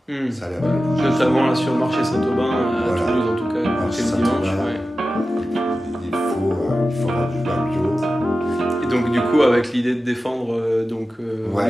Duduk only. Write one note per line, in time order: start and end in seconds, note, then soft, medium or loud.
0.61 2.16 D#4 medium
2.14 2.66 G4 medium
2.65 3.42 F4 loud
3.41 3.66 D#4 medium
3.67 5.14 D4 medium
7.47 8.25 D#4 medium
8.24 8.99 F4 medium
9.01 9.61 F4 medium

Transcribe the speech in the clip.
Hmm. Ça allait avec le projet. Notamment là sur le marché Saint-Aubin, à Voilà. Toulouse en tout cas, Marché le dimanche. Ouais. Il, il faut, euh, il faut avoir du vin bio. Et donc du coup, avec l'idée de défendre euh, donc, euh, Ouais.